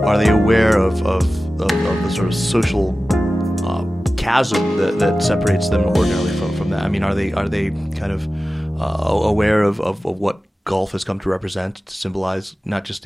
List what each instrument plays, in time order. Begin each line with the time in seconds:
Already playing: analog synth bass C#2, reed electric piano C4 C#4 D#4 F4 G#4 A#4 C5 C#5 D#5
0.03 reed electric piano G#4 F5
0.24 analog synth bass D#2, reed electric piano F#3 A#3 C#4 F4, kick, closed hi-hat
0.72 closed hi-hat
1.20 kick, closed hi-hat
1.67 reed electric piano F3 A#3 C#4, finger snap, closed hi-hat
1.71 reed electric piano F#3 G#4
2.16 analog synth bass A#1, closed hi-hat
2.63 analog synth bass C2, kick, closed hi-hat
3.09 analog synth bass F2, reed electric piano G#3 C4 D#4 F4, kick, closed hi-hat
3.58 closed hi-hat
4.06 analog synth bass F2, kick, closed hi-hat
4.51 analog synth bass F2, reed electric piano G#3 C4 D#4, snare, closed hi-hat
4.56 reed electric piano G#4
5.00 analog synth bass F2, reed electric piano G#4 F5, closed hi-hat, high tom
5.24 reed electric piano D#5, mid tom
5.47 closed hi-hat, mid tom
5.72 reed electric piano D#4 C5, floor tom
5.88 reed electric piano F#3
5.93 analog synth bass D#2, reed electric piano A#3, kick, crash
5.98 reed electric piano C#4
6.04 reed electric piano F4